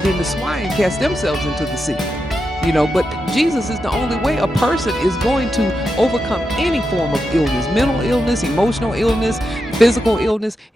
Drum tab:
TB |x-x-x---x-x-x-x-|x-x-x---x-x-x-x-|x-x-x---x-x-x-x-|x-x-x---x-x-x-x-|
SD |----o-------o---|----o-------o---|----o-------o---|----o-------o---|
FT |o--o--o-o----o--|o--o--o-o----o--|o--o--o-o--o-o--|o--o--o-o----o--|
BD |o-------------o-|o-------o-o-----|o-------------o-|o-------o-o-----|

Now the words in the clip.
Then the swine cast themselves into the sea. You know, but Jesus is the only way a person is going to overcome any form of illness, mental illness, emotional illness, physical illness.